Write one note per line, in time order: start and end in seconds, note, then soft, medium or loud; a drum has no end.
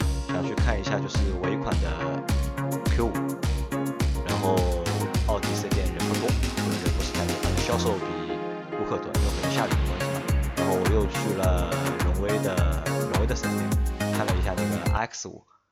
0.00 0.19 C#2 loud
0.00 4.25 C#3 medium
0.00 4.25 F3 medium
0.00 9.11 G#3 medium
0.00 4.25 A#3 medium
0.00 0.30 C#4 medium
0.00 4.25 F4 medium
0.00 0.30 F4 medium
0.00 0.30 A#4 medium
0.00 kick loud
0.00 snare medium
0.00 crash medium
0.00 riser medium
0.29 0.48 C#3 medium
0.43 0.63 C#4 medium
0.43 0.63 F4 medium
0.43 0.63 A#4 medium
0.58 0.76 C#2 loud
0.58 kick loud
0.58 snare medium
0.72 1.01 C#4 medium
0.72 1.02 F4 medium
0.72 1.02 A#4 medium
0.86 1.05 C#3 loud
1.15 1.33 C#2 loud
1.15 1.34 C#4 medium
1.15 1.34 F4 medium
1.15 1.35 C5 medium
1.15 kick loud
1.15 snare medium
1.43 1.62 C#3 loud
1.43 1.73 C#4 medium
1.43 1.73 F4 medium
1.43 1.73 A#4 medium
1.72 1.90 C#2 loud
1.72 kick loud
1.72 snare medium
1.86 2.16 C#4 medium
1.86 2.16 F4 medium
1.86 2.16 A#4 medium
2.01 2.19 C#3 loud
2.29 2.48 C#2 loud
2.29 2.58 C#4 medium
2.29 2.59 F4 medium
2.29 2.59 C#5 medium
2.29 kick loud
2.29 snare medium
2.29 shaker medium
2.43 shaker medium
2.57 2.76 C#3 medium
2.57 shaker soft
2.72 2.91 C#4 medium
2.72 2.92 F4 medium
2.72 2.92 A#4 medium
2.72 shaker medium
2.86 3.05 C#2 medium
2.86 kick loud
2.86 snare medium
2.86 shaker medium
3.00 3.30 C#4 medium
3.00 3.30 F4 medium
3.00 3.30 A#4 medium
3.00 shaker soft
3.15 3.33 C#3 loud
3.15 shaker medium
3.29 shaker medium
3.43 3.62 C#2 loud
3.43 3.63 C#4 medium
3.43 3.63 F4 medium
3.43 3.63 A#4 medium
3.43 kick loud
3.43 snare medium
3.43 shaker medium
3.58 shaker soft
3.72 3.90 C#3 loud
3.72 4.01 C#4 medium
3.72 4.01 F4 medium
3.72 4.02 C#5 loud
3.72 shaker medium
3.86 shaker medium
4.00 4.19 C#2 loud
4.00 kick loud
4.00 snare medium
4.00 shaker medium
4.14 4.29 C#4 medium
4.14 4.29 F4 medium
4.14 4.29 A#4 medium
4.14 shaker soft
4.29 4.66 G#2 loud
4.29 6.84 D#3 medium
4.29 6.84 F#3 medium
4.29 4.86 C4 medium
4.29 9.11 C4 medium
4.29 4.86 F#4 medium
4.29 6.84 F#4 medium
4.29 4.86 G#4 loud
4.29 snare medium
4.29 shaker medium
4.43 shaker medium
4.57 kick loud
4.57 snare medium
4.57 closed hi-hat medium
4.57 shaker medium
4.72 closed hi-hat medium
4.72 shaker medium
4.86 5.05 G#2 loud
4.86 snare medium
4.86 open hi-hat medium
4.86 shaker soft
5.00 5.20 C4 medium
5.00 5.20 F#4 medium
5.00 5.20 A#4 loud
5.00 closed hi-hat medium
5.00 shaker medium
5.14 5.33 G#1 loud
5.14 kick loud
5.14 snare loud
5.14 closed hi-hat medium
5.14 shaker medium
5.29 5.58 C4 medium
5.29 5.59 F#4 medium
5.29 5.59 G#4 loud
5.29 closed hi-hat soft
5.29 shaker soft
5.43 5.62 G#2 loud
5.43 snare loud
5.43 open hi-hat medium
5.43 shaker medium
5.57 closed hi-hat medium
5.57 shaker medium
5.71 5.90 G#1 loud
5.71 5.91 C4 medium
5.71 5.91 F#4 medium
5.71 5.92 G#4 medium
5.71 kick loud
5.71 snare medium
5.71 closed hi-hat medium
5.71 shaker medium
5.86 closed hi-hat soft
5.86 shaker soft
6.00 6.19 G#2 loud
6.00 6.30 C4 medium
6.00 6.30 F#4 medium
6.00 6.30 G#4 loud
6.00 snare loud
6.00 open hi-hat medium
6.00 shaker medium
6.14 snare loud
6.14 closed hi-hat medium
6.14 shaker medium
6.28 6.47 G#1 loud
6.28 kick loud
6.28 snare loud
6.28 closed hi-hat medium
6.28 shaker medium
6.43 6.73 C4 medium
6.43 6.73 F#4 medium
6.43 6.73 G#4 medium
6.43 snare loud
6.43 closed hi-hat medium
6.43 shaker medium
6.57 6.76 G#2 loud
6.57 snare loud
6.57 open hi-hat medium
6.57 shaker medium
6.72 snare loud
6.72 closed hi-hat medium
6.72 shaker medium
6.86 7.05 F1 loud
6.86 9.12 D#3 medium
6.86 9.12 F3 medium
6.86 7.16 D#4 medium
6.86 9.12 F4 medium
6.86 7.16 F4 medium
6.86 7.16 G#4 loud
6.86 kick loud
6.86 snare loud
6.86 closed hi-hat medium
6.86 shaker medium
7.00 snare loud
7.00 closed hi-hat medium
7.00 shaker medium
7.15 7.33 F2 loud
7.15 snare loud
7.15 open hi-hat medium
7.15 shaker soft
7.29 7.48 D#4 medium
7.29 7.49 F4 medium
7.29 7.49 G#4 medium
7.29 snare loud
7.29 closed hi-hat medium
7.29 shaker medium
7.43 7.62 F1 loud
7.43 snare loud
7.43 closed hi-hat medium
7.43 shaker medium
7.57 7.87 D#4 medium
7.57 7.87 F4 medium
7.57 7.87 A#4 loud
7.57 snare loud
7.57 closed hi-hat soft
7.57 shaker soft
7.72 7.90 F2 loud
7.72 open hi-hat medium
7.72 shaker medium
7.86 closed hi-hat medium
7.86 shaker medium
8.00 8.20 D#4 medium
8.00 8.20 F4 medium
8.00 8.20 G#4 medium
8.29 8.58 D#4 medium
8.29 8.59 F4 medium
8.29 8.59 G#4 loud
8.72 9.01 D#4 medium
8.72 9.01 F4 medium
8.72 9.02 G#4 loud
9.14 9.33 C#2 loud
9.14 13.39 C#3 medium
9.14 13.39 F3 medium
9.14 14.97 G#3 medium
9.14 9.44 A#3 medium
9.14 13.39 A#3 medium
9.14 9.44 C#4 medium
9.14 13.39 F4 medium
9.14 9.44 F4 medium
9.14 9.44 G#4 loud
9.14 kick loud
9.14 closed hi-hat medium
9.14 crash loud
9.14 downlifter medium
9.14 shaker medium
9.29 shaker medium
9.43 9.62 C#3 loud
9.43 9.56 D#5 medium
9.43 open hi-hat medium
9.43 shaker soft
9.57 10.26 A#3 medium
9.57 10.26 C#4 medium
9.57 10.27 F4 medium
9.57 10.27 G#4 medium
9.57 clap medium
9.57 shaker medium
9.71 9.90 C#2 loud
9.71 kick loud
9.71 clap loud
9.71 closed hi-hat medium
9.71 shaker medium
9.86 shaker soft
10.00 10.19 C#3 loud
10.00 10.26 C#5 medium
10.00 open hi-hat medium
10.00 shaker medium
10.14 shaker medium
10.28 10.47 C#2 loud
10.28 10.54 C#5 medium
10.28 kick loud
10.28 closed hi-hat medium
10.28 shaker medium
10.43 shaker medium
10.57 10.76 C#3 loud
10.57 10.87 A#3 medium
10.57 10.87 C#4 medium
10.57 10.87 F4 medium
10.57 10.87 G#4 medium
10.57 10.70 D#5 medium
10.57 open hi-hat medium
10.57 shaker medium
10.72 shaker medium
10.86 11.05 C#2 loud
10.86 kick loud
10.86 clap loud
10.86 closed hi-hat medium
10.86 shaker medium
11.00 11.30 A#3 medium
11.00 11.30 C#4 medium
11.00 11.30 F4 medium
11.00 11.30 A#4 medium
11.00 shaker medium
11.14 11.33 C#3 loud
11.14 11.27 F5 medium
11.14 open hi-hat medium
11.14 shaker medium
11.29 shaker medium
11.43 11.62 C#2 loud
11.43 11.73 A#3 loud
11.43 11.73 C#4 medium
11.43 11.73 F4 medium
11.43 11.73 A#4 loud
11.43 kick loud
11.43 closed hi-hat medium
11.43 shaker medium
11.58 shaker medium
11.71 11.90 C#3 loud
11.71 11.84 C#5 medium
11.71 open hi-hat medium
11.71 shaker medium
11.86 12.55 A#3 medium
11.86 12.55 C#4 medium
11.86 12.55 F4 medium
11.86 12.55 G#4 medium
11.86 clap medium
11.86 shaker medium
12.00 12.19 C#2 loud
12.00 kick loud
12.00 clap loud
12.00 closed hi-hat medium
12.00 shaker medium
12.15 shaker medium
12.29 12.47 C#3 loud
12.29 12.54 D#5 medium
12.29 open hi-hat medium
12.29 shaker medium
12.44 shaker medium
12.58 12.76 C#2 loud
12.58 12.83 C#5 medium
12.58 kick loud
12.58 closed hi-hat medium
12.58 shaker medium
12.72 shaker medium
12.86 13.05 C#3 loud
12.86 13.16 A#3 medium
12.86 13.16 C#4 medium
12.86 13.16 F4 medium
12.86 13.16 G#4 medium
12.86 12.99 C#5 medium
12.86 open hi-hat medium
12.86 shaker medium
13.01 shaker medium
13.15 13.33 C#2 loud
13.15 kick loud
13.15 clap loud
13.15 closed hi-hat medium
13.15 shaker medium
13.29 13.43 A#3 medium
13.29 13.43 C#4 medium
13.29 13.43 F4 medium
13.29 13.42 G#4 medium
13.29 shaker medium
13.43 13.81 G#2 loud
13.43 14.97 D#3 medium
13.43 14.97 F#3 medium
13.43 14.00 C4 medium
13.43 14.97 C4 medium
13.43 14.01 D#4 medium
13.43 14.01 F#4 medium
13.43 14.97 F#4 medium
13.43 14.01 G#4 medium
13.43 13.56 C5 medium
13.43 open hi-hat medium
13.43 shaker medium
13.58 shaker medium
13.72 kick loud
13.72 closed hi-hat medium
13.72 shaker medium
13.86 shaker medium
14.00 14.19 G#2 loud
14.00 14.13 D#5 medium
14.00 open hi-hat medium
14.00 shaker soft
14.14 14.84 C4 medium
14.14 14.84 D#4 medium
14.14 14.84 F#4 medium
14.14 14.84 A#4 medium
14.14 clap medium
14.14 shaker medium
14.29 14.48 G#1 loud
14.29 kick loud
14.29 clap loud
14.29 closed hi-hat medium
14.29 shaker medium
14.43 shaker soft
14.57 14.76 G#2 loud
14.57 14.83 C5 medium
14.57 open hi-hat medium
14.57 shaker medium
14.72 shaker medium
14.86 14.97 G#1 loud
14.86 14.97 C5 loud
14.86 kick loud
14.86 closed hi-hat medium
14.86 shaker medium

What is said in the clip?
想去看一下就是尾款的。Q 五，然后奥迪四 S 店人不多，就人不是太多，反正销售比 顾客多，因为可能下雨的关系嘛。然后我又去了荣威的荣威的四 S 店，看了一下那个 X 五，